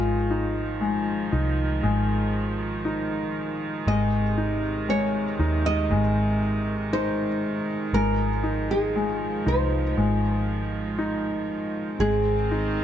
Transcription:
0.00 1.28 G#1 medium
0.00 11.96 D#3 medium
0.00 3.82 F3 medium
0.00 0.79 G#3 medium
0.00 12.84 G#3 medium
0.00 1.29 F4 medium
0.31 1.31 D#4 soft
0.81 1.81 G#3 soft
1.32 1.80 C2 medium
1.32 2.84 D#4 soft
1.83 3.83 G#1 medium
1.83 3.82 G#3 soft
2.85 3.84 D#4 soft
3.86 5.35 G#1 medium
3.86 7.89 C3 medium
3.86 4.87 G#3 soft
3.86 4.89 D#5 medium
4.38 5.38 D#4 soft
4.89 5.89 G#3 soft
4.89 5.66 C#5 medium
5.39 5.91 D#2 medium
5.39 6.91 D#4 soft
5.66 6.93 D#5 medium
5.90 7.89 G#1 medium
5.90 7.90 G#3 soft
6.93 7.91 D#4 soft
6.93 7.94 C5 medium
7.93 9.42 G#1 medium
7.93 11.96 F3 medium
7.93 8.94 G#3 medium
7.93 8.71 A#4 medium
8.43 9.45 D#4 soft
8.71 9.43 G#4 medium
8.96 9.96 G#3 soft
9.46 9.94 C2 medium
9.46 10.97 D#4 soft
9.46 10.45 C5 medium
9.97 11.96 G#1 medium
9.97 11.96 G#3 soft
10.99 11.97 D#4 soft
11.99 12.84 G#1 medium
11.99 12.84 D#3 medium
11.99 12.84 G#3 medium
11.99 12.84 C4 medium
11.99 12.84 G#4 medium
12.51 12.84 D#4 soft

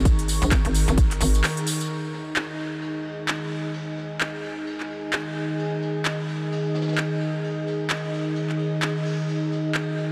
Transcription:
0.00 0.40 G#1 loud
0.00 1.86 D#3 medium
0.00 1.86 D#4 medium
0.00 1.88 D#4 medium
0.00 1.90 G#4 medium
0.00 1.93 A#4 medium
0.00 1.86 A#5 medium
0.00 1.89 C#6 loud
0.05 kick loud
0.05 closed hi-hat medium
0.05 ride medium
0.05 tambourine soft
0.19 closed hi-hat medium
0.28 snare soft
0.28 open hi-hat loud
0.28 ride medium
0.28 tambourine medium
0.42 0.50 A#1 loud
0.42 closed hi-hat soft
0.42 tambourine soft
0.51 0.63 G#1 loud
0.51 kick loud
0.51 snare loud
0.51 clap loud
0.51 closed hi-hat medium
0.51 ride medium
0.51 tambourine soft
0.65 0.86 G#1 loud
0.65 closed hi-hat medium
0.74 open hi-hat loud
0.74 ride medium
0.74 tambourine medium
0.88 1.19 G#1 loud
0.88 closed hi-hat soft
0.88 tambourine soft
0.98 kick loud
0.98 closed hi-hat medium
0.98 ride medium
0.98 tambourine soft
1.11 clap soft
1.11 closed hi-hat medium
1.21 1.42 G#1 loud
1.21 open hi-hat loud
1.21 ride medium
1.21 tambourine medium
1.34 closed hi-hat soft
1.34 tambourine soft
1.43 snare loud
1.43 clap loud
1.43 open hi-hat medium
1.43 ride medium
1.43 tambourine soft
1.57 closed hi-hat medium
1.57 ride soft
1.67 open hi-hat loud
1.67 open hi-hat medium
1.67 tambourine medium
1.80 closed hi-hat soft
1.80 tambourine soft
1.90 10.12 D#3 medium
1.90 10.12 D#4 medium
1.90 9.24 G#4 medium
1.90 5.58 G#5 medium
1.90 ride medium
2.06 10.12 D#5 medium
2.13 snare soft
2.13 ride medium
2.36 clap loud
2.36 ride medium
2.53 10.12 G#4 medium
2.59 ride medium
2.82 ride medium
3.05 ride medium
3.28 clap loud
3.28 ride medium
3.51 ride medium
3.74 ride medium
3.97 snare soft
3.97 ride medium
4.21 clap loud
4.21 ride medium
4.44 ride medium
4.67 ride medium
4.80 clap soft
4.91 ride medium
5.13 clap loud
5.13 ride medium
5.36 ride medium
5.59 9.27 D#5 medium
5.59 ride medium
5.82 snare soft
5.82 ride medium
6.05 clap loud
6.05 ride medium
6.29 ride medium
6.52 ride medium
6.75 snare medium
6.75 ride medium
6.81 snare medium
6.81 ride medium
6.88 snare medium
6.88 ride medium
6.93 snare medium
6.93 ride medium
6.97 clap loud
6.97 ride medium
7.21 ride medium
7.44 ride medium
7.67 snare soft
7.67 ride medium
7.90 clap loud
7.90 ride medium
8.13 ride medium
8.36 ride medium
8.50 clap soft
8.59 ride medium
8.82 clap loud
8.82 ride medium
8.95 ride soft
9.05 open hi-hat medium
9.28 10.12 F#4 medium
9.28 10.12 G#5 medium
9.28 ride medium
9.51 snare soft
9.51 ride medium
9.75 clap loud
9.75 ride medium
9.97 ride medium

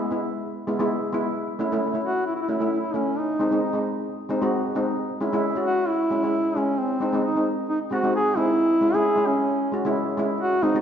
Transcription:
0.00 0.22 G#3 medium
0.11 0.44 G#3 medium
0.11 0.45 B3 medium
0.11 0.45 E4 medium
0.67 0.75 G#3 medium
0.67 0.75 B3 medium
0.67 0.75 E4 medium
0.80 1.00 G#3 loud
0.80 1.00 B3 medium
0.80 1.00 E4 medium
1.13 1.35 G#3 medium
1.13 1.36 B3 medium
1.13 1.36 E4 loud
1.59 1.66 A3 medium
1.59 1.66 C#4 medium
1.59 1.67 E4 loud
1.72 1.84 A3 medium
1.72 1.84 C#4 medium
1.72 1.85 E4 medium
1.94 2.27 A3 medium
1.94 2.27 C#4 medium
1.94 2.27 E4 medium
2.04 2.25 F#4 loud
2.27 2.34 E4 medium
2.36 2.41 E4 medium
2.42 2.48 E4 medium
2.48 2.56 A3 medium
2.48 2.56 C#4 medium
2.48 2.57 E4 medium
2.58 2.81 A3 medium
2.58 2.81 C#4 medium
2.58 2.65 E4 medium
2.58 2.82 E4 medium
2.66 2.72 E4 medium
2.72 2.79 E4 medium
2.80 2.96 E4 medium
2.94 3.17 A3 medium
2.94 3.20 C#4 medium
2.94 3.17 C#4 medium
2.94 3.18 E4 medium
3.18 3.62 D#4 medium
3.39 3.47 G#3 medium
3.39 3.47 C4 medium
3.39 3.48 D#4 medium
3.51 3.64 G#3 medium
3.51 3.65 C4 medium
3.51 3.65 D#4 medium
3.63 3.84 D#4 medium
3.73 4.07 G#3 medium
3.73 4.07 C4 medium
3.73 4.08 D#4 medium
4.29 4.37 G#3 medium
4.29 4.37 C4 medium
4.29 4.38 D#4 medium
4.42 4.62 G#3 medium
4.42 4.62 C4 medium
4.42 4.63 F#4 medium
4.75 4.98 G#3 medium
4.75 4.98 C4 medium
4.75 4.98 D#4 medium
5.21 5.28 G#3 medium
5.21 5.28 C#4 medium
5.21 5.28 E4 medium
5.33 5.46 G#3 medium
5.33 5.46 C#4 medium
5.33 5.46 E4 loud
5.55 5.88 G#3 medium
5.55 5.89 C#4 medium
5.55 5.89 F#4 medium
5.66 5.89 F#4 loud
5.88 6.58 E4 loud
6.11 6.18 G#3 medium
6.11 6.19 C#4 medium
6.11 6.19 E4 medium
6.23 6.43 G#3 medium
6.23 6.44 C#4 medium
6.23 6.44 E4 medium
6.56 6.79 G#3 medium
6.56 6.79 C#4 medium
6.56 6.80 C#4 medium
6.56 6.79 E4 medium
6.79 7.24 C4 medium
7.00 7.08 G#3 medium
7.00 7.08 C4 medium
7.00 7.09 D#4 medium
7.13 7.26 G#3 medium
7.13 7.27 C4 medium
7.13 7.27 D#4 medium
7.25 7.45 D#4 medium
7.35 7.69 G#3 medium
7.35 7.70 C4 medium
7.35 7.70 D#4 medium
7.69 7.80 D#4 medium
7.91 7.99 G#3 medium
7.91 7.99 C4 medium
7.91 8.00 F#4 medium
7.91 8.13 F#4 loud
8.03 8.24 G#3 medium
8.03 8.24 C4 medium
8.03 8.24 D#4 medium
8.16 8.38 G#4 loud
8.36 8.59 G#3 medium
8.36 8.60 C4 medium
8.36 8.60 D#4 medium
8.36 8.96 E4 loud
8.81 8.89 G#3 medium
8.81 8.89 C#4 medium
8.81 8.90 E4 medium
8.94 9.07 G#3 medium
8.94 9.07 C#4 medium
8.94 9.07 E4 medium
8.94 9.28 G#4 loud
9.16 9.49 G#3 medium
9.16 9.50 C#4 medium
9.16 9.50 E4 medium
9.27 9.72 C#4 medium
9.72 9.80 G#3 medium
9.72 9.80 C#4 medium
9.72 9.80 F#4 medium
9.85 10.05 G#3 medium
9.85 10.05 C#4 medium
9.85 10.06 E4 loud
10.17 10.40 G#3 medium
10.17 10.40 C#4 medium
10.17 10.41 E4 loud
10.41 10.64 F#4 loud
10.62 10.70 G#3 medium
10.62 10.70 C4 medium
10.62 10.81 D#4 loud
10.62 10.71 D#4 medium
10.75 10.81 G#3 medium
10.75 10.81 C4 medium
10.75 10.81 F#4 medium

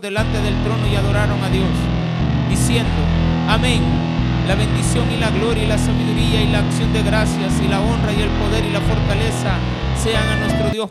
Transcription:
0.19 0.63 E1 medium
0.19 1.52 E2 medium
0.19 1.51 B2 loud
0.23 1.55 E3 medium
0.85 1.29 G1 medium
1.52 1.96 B1 medium
1.52 2.83 E2 medium
1.52 2.84 B2 medium
1.56 2.88 E3 medium
2.19 2.41 D2 medium
2.52 2.74 C2 medium
2.84 3.29 E1 medium
2.84 4.16 E2 medium
2.84 4.17 B2 medium
2.88 4.20 E3 loud
3.52 3.96 G1 medium
4.17 4.40 B1 loud
4.17 5.50 E2 medium
4.17 5.49 B2 medium
4.17 5.53 E3 medium
4.51 4.73 C2 medium
4.84 5.06 B1 medium
5.18 5.40 D2 medium
5.50 5.95 E1 medium
5.50 6.82 E2 medium
5.50 6.83 B2 medium
5.50 6.86 E3 medium
6.17 6.61 G1 medium
6.82 7.27 B1 medium
6.82 8.13 E2 medium
6.82 8.14 B2 medium
6.86 8.17 E3 medium
7.50 7.72 D2 medium
7.83 8.05 C2 medium
8.14 8.60 E1 medium
8.14 9.45 E2 medium
8.14 9.46 B2 loud
8.14 9.47 E3 loud
8.84 9.27 G1 medium
9.47 9.71 B1 medium
9.47 10.73 E2 medium
9.47 10.73 B2 medium
9.47 10.73 E3 medium
9.82 10.04 C2 medium
10.15 10.36 B1 medium
10.15 10.49 D5 medium
10.48 10.69 D2 medium
10.48 10.73 E5 medium

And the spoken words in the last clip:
delante del trono y adoraron a Dios, diciendo, Amén la bendición y la gloria y la sabiduría y la acción de gracias y la honra y el poder y la fortaleza sean a nuestro Dios